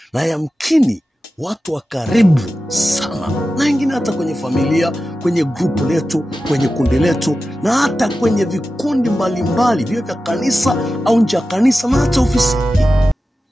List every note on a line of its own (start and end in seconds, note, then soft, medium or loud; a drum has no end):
0.82 closed hi-hat soft
1.24 closed hi-hat soft
1.65 closed hi-hat soft
2.06 3.25 G#2 soft
2.06 3.27 D#3 soft
2.06 3.29 F#3 soft
2.06 3.30 B3 soft
2.06 2.73 C#4 soft
2.06 open hi-hat soft
2.10 3.31 A#4 soft
2.47 closed hi-hat soft
2.68 2.75 B4 soft
2.74 3.29 F3 soft
2.74 3.29 G#3 soft
2.74 3.30 C#4 soft
2.74 3.30 D#4 soft
2.74 3.31 B4 soft
2.74 open hi-hat soft
2.89 3.21 C#5 soft
2.89 closed hi-hat soft
3.11 3.39 D#5 soft
3.16 open hi-hat soft
3.26 4.51 G#2 soft
3.26 4.53 D#3 soft
3.26 open hi-hat soft
3.31 4.53 F#3 soft
3.31 4.53 B3 soft
3.35 3.98 C#4 soft
3.35 4.54 A#4 medium
3.70 open hi-hat soft
3.98 4.53 F3 soft
3.98 4.53 G#3 soft
3.98 4.53 C#4 soft
3.98 4.54 D#4 soft
3.98 4.54 B4 soft
4.12 closed hi-hat soft
4.39 open hi-hat soft
4.52 5.73 G#2 medium
4.52 5.74 D#3 soft
4.52 5.75 F#3 medium
4.52 5.76 B3 soft
4.52 5.60 C#4 soft
4.52 5.77 A#4 medium
4.52 open hi-hat soft
4.94 closed hi-hat soft
5.21 open hi-hat soft
5.36 closed hi-hat soft
5.61 5.76 F3 soft
5.61 5.76 G#3 soft
5.61 5.76 C#4 soft
5.61 5.77 D#4 soft
5.61 5.77 B4 soft
5.74 6.97 G#2 soft
5.74 6.57 D#3 soft
5.74 7.00 F#3 soft
5.74 7.00 B3 soft
5.74 7.01 C#4 soft
5.74 open hi-hat soft
5.80 7.01 A#4 medium
6.32 snare soft
6.40 6.52 G#5 soft
6.45 snare medium
6.50 6.64 F#5 soft
6.58 6.98 D#3 soft
6.58 7.00 F3 soft
6.58 7.00 A#3 soft
6.58 7.01 G#4 soft
6.58 6.78 F5 soft
6.58 snare soft
6.70 6.87 D#5 soft
6.80 6.92 C#5 soft
6.85 kick medium
6.85 crash soft
6.90 7.04 B4 soft
6.98 8.22 G#2 soft
6.98 8.23 D#3 soft
6.98 8.22 F#3 soft
6.98 8.23 B3 soft
7.04 7.82 C#4 soft
7.04 8.23 A#4 soft
7.41 closed hi-hat soft
7.82 8.23 F3 soft
7.82 8.23 G#3 soft
7.82 8.23 C#4 soft
7.82 8.24 D#4 soft
7.82 8.24 B4 soft
7.82 closed hi-hat soft
8.09 snare soft
8.23 9.39 G#2 soft
8.23 9.03 D#3 soft
8.23 9.43 F#3 soft
8.23 9.46 B3 soft
8.23 9.47 C#4 soft
8.23 9.47 A#4 soft
8.23 open hi-hat soft
8.64 closed hi-hat soft
8.92 9.13 B4 soft
9.04 9.42 D#3 soft
9.04 9.46 F3 soft
9.04 9.46 A#3 soft
9.04 9.47 G#4 soft
9.04 9.30 C#5 soft
9.04 open hi-hat soft
9.19 9.40 D#5 soft
9.32 9.54 F5 soft
9.41 10.62 G#2 soft
9.41 10.64 D#3 soft
9.45 10.67 F#3 soft
9.45 10.69 B3 soft
9.45 open hi-hat soft
9.50 10.27 C#4 soft
9.50 10.72 A#4 medium
9.86 closed hi-hat soft
10.27 10.69 F3 soft
10.27 10.69 G#3 soft
10.27 10.70 C#4 soft
10.27 10.70 D#4 soft
10.27 10.70 B4 soft
10.27 closed hi-hat soft
10.54 snare soft
10.54 open hi-hat soft
10.63 11.90 G#2 soft
10.63 11.91 D#3 medium
10.68 11.92 F#3 medium
10.68 11.92 B3 medium
10.68 open hi-hat soft
10.73 11.94 C#4 soft
10.73 11.95 A#4 medium
11.10 closed hi-hat soft
11.36 open hi-hat soft
11.50 closed hi-hat soft
11.78 open hi-hat soft
11.92 12.71 G#1 medium
11.92 12.56 C#3 medium
11.92 12.56 F#3 medium
11.92 12.56 B3 medium
11.92 12.57 F4 medium
11.92 open hi-hat soft
12.20 kick soft
12.33 12.73 B2 medium
12.33 12.73 B4 medium
12.33 closed hi-hat soft
12.60 open hi-hat soft
12.74 13.12 F#1 medium
12.74 13.12 D#5 medium
12.74 closed hi-hat soft
12.79 13.12 D#3 medium
13.02 open hi-hat soft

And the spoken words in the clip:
Na yamkini watu wa karibu sana. Na wengine hata kwenye familia kwenye grupu letu kwenye kundi letu. Na hata kwenye vikundi mbalimbali. Vio vya kanisa au nje ya kanisa na hata ofisini.